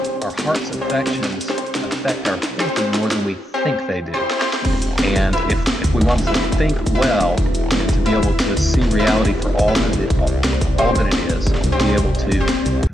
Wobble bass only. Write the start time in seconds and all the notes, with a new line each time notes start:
0.39 G1
0.73 C2
0.90 C2
1.75 C2
1.92 C2
2.26 C2
3.11 G1
4.65 E1
4.99 E1
5.84 D2
6.18 E1
6.35 E1
7.20 E1
7.38 E1
7.72 E1
8.57 D2
8.91 E1
9.08 F1
10.10 C2
10.44 C2
11.30 G1
11.64 C2
11.81 C2
12.66 C2
12.83 C2